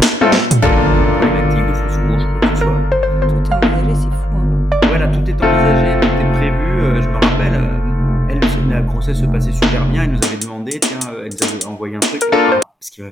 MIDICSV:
0, 0, Header, 1, 6, 480
1, 0, Start_track
1, 0, Key_signature, -2, "minor"
1, 0, Tempo, 600000
1, 501, Time_signature, 4, 2, 24, 8
1, 10106, End_track
2, 0, Start_track
2, 0, Title_t, "Synth pluck"
2, 0, Program_c, 0, 84
2, 2091, Note_on_c, 0, 70, 89
2, 2224, Note_off_c, 0, 70, 0
2, 2333, Note_on_c, 0, 72, 89
2, 2404, Note_off_c, 0, 72, 0
2, 2424, Note_on_c, 0, 72, 87
2, 2519, Note_off_c, 0, 72, 0
2, 2576, Note_on_c, 0, 72, 80
2, 2631, Note_off_c, 0, 72, 0
2, 2812, Note_on_c, 0, 77, 86
2, 2869, Note_off_c, 0, 77, 0
2, 2899, Note_on_c, 0, 77, 72
2, 2997, Note_off_c, 0, 77, 0
2, 3774, Note_on_c, 0, 74, 86
2, 4402, Note_off_c, 0, 74, 0
2, 9774, Note_on_c, 0, 70, 90
2, 9906, Note_off_c, 0, 70, 0
2, 10015, Note_on_c, 0, 72, 93
2, 10084, Note_off_c, 0, 72, 0
2, 10106, End_track
3, 0, Start_track
3, 0, Title_t, "Grand piano"
3, 0, Program_c, 1, 0
3, 170, Note_on_c, 1, 57, 79
3, 170, Note_on_c, 1, 65, 71
3, 171, Note_on_c, 1, 60, 74
3, 171, Note_on_c, 1, 69, 88
3, 243, Note_off_c, 1, 57, 0
3, 243, Note_off_c, 1, 60, 0
3, 243, Note_off_c, 1, 65, 0
3, 243, Note_off_c, 1, 69, 0
3, 498, Note_on_c, 1, 62, 69
3, 499, Note_on_c, 1, 58, 73
3, 499, Note_on_c, 1, 65, 66
3, 499, Note_on_c, 1, 69, 81
3, 4318, Note_off_c, 1, 62, 0
3, 4319, Note_off_c, 1, 58, 0
3, 4319, Note_off_c, 1, 65, 0
3, 4319, Note_off_c, 1, 69, 0
3, 4337, Note_on_c, 1, 57, 72
3, 4337, Note_on_c, 1, 69, 80
3, 4338, Note_on_c, 1, 60, 68
3, 4338, Note_on_c, 1, 65, 69
3, 8158, Note_off_c, 1, 57, 0
3, 8158, Note_off_c, 1, 60, 0
3, 8158, Note_off_c, 1, 65, 0
3, 8158, Note_off_c, 1, 69, 0
3, 9858, Note_on_c, 1, 62, 85
3, 9858, Note_on_c, 1, 65, 87
3, 9858, Note_on_c, 1, 69, 104
3, 9859, Note_on_c, 1, 58, 95
3, 9982, Note_off_c, 1, 62, 0
3, 9982, Note_off_c, 1, 65, 0
3, 9982, Note_off_c, 1, 69, 0
3, 9983, Note_off_c, 1, 58, 0
3, 10106, End_track
4, 0, Start_track
4, 0, Title_t, "Wobble bass"
4, 0, Program_c, 2, 39
4, 501, Note_on_c, 2, 31, 88
4, 4323, Note_off_c, 2, 31, 0
4, 4337, Note_on_c, 2, 29, 86
4, 8161, Note_off_c, 2, 29, 0
4, 10106, End_track
5, 0, Start_track
5, 0, Title_t, "Impact"
5, 0, Program_c, 3, 103
5, 500, Note_on_c, 3, 60, 69
5, 2420, Note_off_c, 3, 60, 0
5, 10106, End_track
6, 0, Start_track
6, 0, Title_t, "Drums"
6, 17, Note_on_c, 9, 38, 110
6, 17, Note_on_c, 9, 42, 51
6, 97, Note_off_c, 9, 38, 0
6, 97, Note_off_c, 9, 42, 0
6, 169, Note_on_c, 9, 48, 53
6, 249, Note_off_c, 9, 48, 0
6, 259, Note_on_c, 9, 38, 79
6, 339, Note_off_c, 9, 38, 0
6, 408, Note_on_c, 9, 42, 69
6, 408, Note_on_c, 9, 45, 83
6, 488, Note_off_c, 9, 42, 0
6, 488, Note_off_c, 9, 45, 0
6, 978, Note_on_c, 9, 38, 108
6, 1058, Note_off_c, 9, 38, 0
6, 1939, Note_on_c, 9, 38, 107
6, 2019, Note_off_c, 9, 38, 0
6, 2900, Note_on_c, 9, 38, 114
6, 2980, Note_off_c, 9, 38, 0
6, 3859, Note_on_c, 9, 38, 113
6, 3939, Note_off_c, 9, 38, 0
6, 4818, Note_on_c, 9, 38, 118
6, 4898, Note_off_c, 9, 38, 0
6, 5777, Note_on_c, 9, 38, 117
6, 5857, Note_off_c, 9, 38, 0
6, 6738, Note_on_c, 9, 38, 110
6, 6818, Note_off_c, 9, 38, 0
6, 7698, Note_on_c, 9, 38, 114
6, 7778, Note_off_c, 9, 38, 0
6, 8180, Note_on_c, 9, 38, 47
6, 8180, Note_on_c, 9, 42, 75
6, 8260, Note_off_c, 9, 38, 0
6, 8260, Note_off_c, 9, 42, 0
6, 8332, Note_on_c, 9, 42, 51
6, 8412, Note_off_c, 9, 42, 0
6, 8571, Note_on_c, 9, 42, 37
6, 8651, Note_off_c, 9, 42, 0
6, 8659, Note_on_c, 9, 38, 47
6, 8659, Note_on_c, 9, 42, 78
6, 8739, Note_off_c, 9, 38, 0
6, 8739, Note_off_c, 9, 42, 0
6, 8810, Note_on_c, 9, 42, 54
6, 8890, Note_off_c, 9, 42, 0
6, 9051, Note_on_c, 9, 42, 17
6, 9107, Note_off_c, 9, 42, 0
6, 9107, Note_on_c, 9, 42, 24
6, 9136, Note_off_c, 9, 42, 0
6, 9136, Note_on_c, 9, 38, 50
6, 9136, Note_on_c, 9, 42, 78
6, 9187, Note_off_c, 9, 42, 0
6, 9187, Note_on_c, 9, 42, 29
6, 9216, Note_off_c, 9, 38, 0
6, 9267, Note_off_c, 9, 42, 0
6, 9289, Note_on_c, 9, 42, 55
6, 9369, Note_off_c, 9, 42, 0
6, 9617, Note_on_c, 9, 38, 55
6, 9617, Note_on_c, 9, 42, 77
6, 9697, Note_off_c, 9, 38, 0
6, 9697, Note_off_c, 9, 42, 0
6, 9767, Note_on_c, 9, 42, 52
6, 9847, Note_off_c, 9, 42, 0
6, 10106, End_track
0, 0, End_of_file